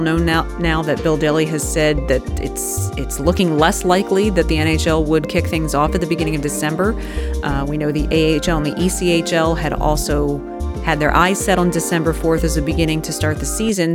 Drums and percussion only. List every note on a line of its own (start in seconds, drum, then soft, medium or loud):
0.17 open hi-hat medium
0.17 cabasa medium
0.32 kick medium
0.32 open hi-hat medium
0.32 cabasa medium
0.49 cabasa soft
0.65 open hi-hat soft
0.82 open hi-hat medium
0.82 cabasa medium
0.96 kick loud
0.96 snare medium
0.96 open hi-hat medium
0.96 cabasa medium
1.15 cabasa soft
1.29 open hi-hat medium
1.36 open hi-hat medium
1.46 open hi-hat medium
1.46 cabasa medium
1.61 kick loud
1.61 open hi-hat medium
1.61 cabasa medium
1.79 cabasa soft
1.95 open hi-hat soft
2.13 open hi-hat medium
2.13 cabasa medium
2.27 kick loud
2.27 open hi-hat medium
2.27 cabasa medium
2.45 cabasa soft
2.77 open hi-hat medium
2.77 cabasa medium
2.92 kick loud
2.92 open hi-hat medium
2.92 cabasa medium
3.10 cabasa soft
3.24 open hi-hat soft
3.43 open hi-hat medium
3.43 cabasa medium
3.58 kick loud
3.58 snare medium
3.58 open hi-hat medium
3.58 cabasa medium
3.76 cabasa medium
3.90 open hi-hat medium
3.99 open hi-hat medium
4.08 open hi-hat medium
4.08 cabasa medium
4.23 kick loud
4.23 open hi-hat medium
4.23 cabasa medium
4.41 cabasa medium
4.56 open hi-hat soft
4.74 open hi-hat medium
4.74 cabasa medium
4.88 kick loud
4.88 open hi-hat medium
4.88 cabasa medium
5.06 cabasa soft
5.37 open hi-hat soft
5.37 cabasa medium
5.53 kick medium
5.53 open hi-hat medium
5.53 cabasa medium
5.71 cabasa soft
5.86 open hi-hat soft
6.03 open hi-hat medium
6.03 cabasa medium
6.18 kick medium
6.18 snare medium
6.18 open hi-hat medium
6.18 cabasa medium
6.36 cabasa medium
6.52 open hi-hat medium
6.60 open hi-hat medium
6.69 open hi-hat medium
6.69 cabasa medium
6.84 kick loud
6.84 open hi-hat medium
6.84 cabasa medium
7.02 cabasa soft
7.16 open hi-hat soft
7.33 open hi-hat medium
7.33 cabasa medium
7.48 kick loud
7.48 open hi-hat medium
7.48 cabasa medium
7.67 cabasa soft
7.98 open hi-hat medium
7.98 cabasa medium
8.13 kick medium
8.13 open hi-hat medium
8.13 cabasa medium
8.32 cabasa soft
8.47 open hi-hat soft
8.64 open hi-hat medium
8.64 cabasa medium
8.79 kick loud
8.79 snare medium
8.79 open hi-hat medium
8.79 cabasa medium
8.97 cabasa soft
9.12 open hi-hat medium
9.20 open hi-hat medium
9.29 open hi-hat medium
9.29 cabasa medium
9.44 kick medium
9.44 open hi-hat medium
9.44 cabasa medium
9.62 cabasa soft
9.76 open hi-hat soft
9.94 open hi-hat medium
9.94 cabasa medium
10.09 kick loud
10.09 open hi-hat medium
10.09 cabasa medium
10.28 cabasa soft
10.60 open hi-hat medium
10.60 cabasa medium
10.74 kick medium
10.74 open hi-hat medium
10.74 cabasa medium
10.93 cabasa soft
11.08 open hi-hat soft
11.25 open hi-hat medium
11.25 cabasa medium
11.40 kick loud
11.40 snare medium
11.40 open hi-hat medium
11.40 cabasa medium
11.58 cabasa soft
11.73 open hi-hat medium
11.81 open hi-hat medium
11.90 open hi-hat medium
11.90 cabasa medium
12.05 kick medium
12.05 open hi-hat medium
12.05 cabasa medium
12.23 cabasa medium
12.37 open hi-hat soft
12.55 open hi-hat medium
12.55 cabasa medium
12.70 kick loud
12.70 open hi-hat medium
12.70 cabasa medium
12.88 cabasa soft
13.04 open hi-hat medium
13.21 open hi-hat medium
13.21 cabasa medium
13.36 kick medium
13.36 open hi-hat medium
13.36 cabasa medium
13.54 cabasa soft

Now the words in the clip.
known now now that Bill Daly has said that it's it's looking less likely that the NHL would kick things off at the beginning of December. Uh, we know the AHL and the ECHL had also had their eyes set on December 4th as a beginning to start the season.